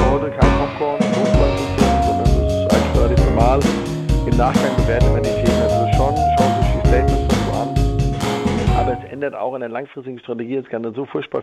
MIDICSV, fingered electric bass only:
0, 0, Header, 1, 2, 480
1, 0, Start_track
1, 0, Key_signature, 6, "major"
1, 0, Tempo, 458365
1, 1404, Time_signature, 4, 2, 24, 8
1, 11707, End_track
2, 0, Start_track
2, 0, Title_t, "Fingered electric bass"
2, 0, Program_c, 0, 33
2, 0, Note_on_c, 0, 30, 108
2, 127, Note_off_c, 0, 30, 0
2, 441, Note_on_c, 0, 30, 118
2, 605, Note_off_c, 0, 30, 0
2, 1405, Note_on_c, 0, 30, 102
2, 1613, Note_off_c, 0, 30, 0
2, 1765, Note_on_c, 0, 30, 88
2, 1869, Note_off_c, 0, 30, 0
2, 1887, Note_on_c, 0, 37, 80
2, 2121, Note_on_c, 0, 42, 99
2, 2137, Note_off_c, 0, 37, 0
2, 2331, Note_off_c, 0, 42, 0
2, 2364, Note_on_c, 0, 37, 100
2, 2573, Note_off_c, 0, 37, 0
2, 2598, Note_on_c, 0, 42, 98
2, 2809, Note_off_c, 0, 42, 0
2, 2841, Note_on_c, 0, 39, 84
2, 3051, Note_off_c, 0, 39, 0
2, 3088, Note_on_c, 0, 37, 92
2, 3295, Note_off_c, 0, 37, 0
2, 3325, Note_on_c, 0, 39, 105
2, 3533, Note_off_c, 0, 39, 0
2, 3688, Note_on_c, 0, 39, 98
2, 3791, Note_off_c, 0, 39, 0
2, 3808, Note_on_c, 0, 34, 82
2, 4015, Note_off_c, 0, 34, 0
2, 4048, Note_on_c, 0, 51, 95
2, 4255, Note_off_c, 0, 51, 0
2, 4287, Note_on_c, 0, 34, 89
2, 4495, Note_off_c, 0, 34, 0
2, 4522, Note_on_c, 0, 51, 97
2, 4732, Note_off_c, 0, 51, 0
2, 4767, Note_on_c, 0, 46, 91
2, 4975, Note_off_c, 0, 46, 0
2, 5010, Note_on_c, 0, 31, 89
2, 5216, Note_off_c, 0, 31, 0
2, 5246, Note_on_c, 0, 32, 122
2, 5454, Note_off_c, 0, 32, 0
2, 5613, Note_on_c, 0, 32, 94
2, 5714, Note_off_c, 0, 32, 0
2, 5731, Note_on_c, 0, 39, 84
2, 5936, Note_off_c, 0, 39, 0
2, 5966, Note_on_c, 0, 44, 98
2, 6381, Note_off_c, 0, 44, 0
2, 6453, Note_on_c, 0, 39, 88
2, 6658, Note_off_c, 0, 39, 0
2, 6690, Note_on_c, 0, 44, 85
2, 6896, Note_off_c, 0, 44, 0
2, 6933, Note_on_c, 0, 35, 88
2, 7137, Note_off_c, 0, 35, 0
2, 7170, Note_on_c, 0, 37, 103
2, 7375, Note_off_c, 0, 37, 0
2, 7532, Note_on_c, 0, 37, 90
2, 7633, Note_off_c, 0, 37, 0
2, 7654, Note_on_c, 0, 32, 75
2, 7858, Note_off_c, 0, 32, 0
2, 7887, Note_on_c, 0, 49, 95
2, 8094, Note_off_c, 0, 49, 0
2, 8129, Note_on_c, 0, 32, 98
2, 8335, Note_off_c, 0, 32, 0
2, 8367, Note_on_c, 0, 49, 94
2, 8574, Note_off_c, 0, 49, 0
2, 8609, Note_on_c, 0, 46, 94
2, 8815, Note_off_c, 0, 46, 0
2, 8843, Note_on_c, 0, 29, 89
2, 9051, Note_off_c, 0, 29, 0
2, 9082, Note_on_c, 0, 30, 89
2, 9306, Note_off_c, 0, 30, 0
2, 11707, End_track
0, 0, End_of_file